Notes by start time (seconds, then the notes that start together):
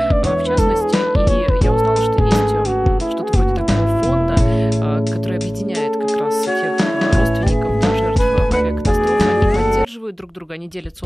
Already playing: A3 C#4 D4 B4 E5
0.10 D5, kick
0.19 G#3 D4
0.24 E2 E4 B4 C#5, closed hi-hat
0.47 B4
0.57 A4, kick, closed hi-hat
0.81 G#4
0.93 B4, snare, closed hi-hat
1.15 D5, kick
1.27 C#5, kick, closed hi-hat
1.48 B4, kick
1.57 A1 A3 C#4, kick
1.62 A4 B4 G#5, closed hi-hat
1.96 closed hi-hat
2.18 G#1 G#4, kick
2.31 snare, closed hi-hat
2.65 F#4, closed hi-hat
2.86 kick
3.00 E4, closed hi-hat
3.23 G#4
3.33 F#1 F#4, kick, closed hi-hat
3.58 E4
3.68 G#1, snare, closed hi-hat
4.03 E1, closed hi-hat
4.33 A1 A3 C#4, kick
4.37 G#4 C#5, closed hi-hat
4.72 closed hi-hat
5.07 closed hi-hat
5.41 closed hi-hat
5.75 A4, closed hi-hat
6.00 G#4
6.08 closed hi-hat
6.23 A4
6.43 F#4 C#5, closed hi-hat
6.78 E4 C#5, snare, closed hi-hat
7.01 snare
7.09 A1 A3 C#4, kick, closed hi-hat
7.14 B4 G#5
7.43 G4 D5, kick
7.48 G#4 E5, closed hi-hat
7.69 G#1
7.82 A4 E5, snare, closed hi-hat
8.16 B4 G#5, kick, closed hi-hat
8.38 kick
8.48 D2 A3 D4, closed hi-hat
8.52 F4 B4 D5 F#5
8.59 F#4
8.85 E2 G#4 D5, kick, closed hi-hat
9.07 closed hi-hat
9.20 F#2, snare, closed hi-hat
9.42 kick
9.54 F#1 A4 F#5, open hi-hat